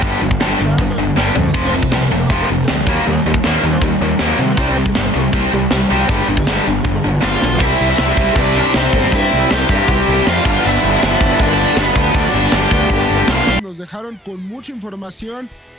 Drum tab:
CC |----------------|x---------------|----------------|----------------|
HH |o---o---o-------|----o---o---o---|o---o---o---o---|o---o---o---o---|
SD |----o-------o---|----o-------o---|----o-------o---|----o-------o---|
FT |--------------o-|----------------|----------------|----------------|
BD |o--o----o-------|o--o----o-----o-|---o----o-------|o--o----o-------|

CC |----------------|x---------------|--------------x-|----------------|
HH |o---o---o---o---|----o---o---o---|o---o---o---o---|----o---o---o---|
SD |----o-------o-o-|----o-------o---|----o-------o---|----o-------o---|
FT |----------------|----------------|----------------|----------------|
BD |o--o----o-------|o-----o-o-----o-|o-----o-o-----o-|------o-o-----o-|

CC |----------------|
HH |o---o---o---o---|
SD |----o-------o-o-|
FT |----------------|
BD |o-----o-o-------|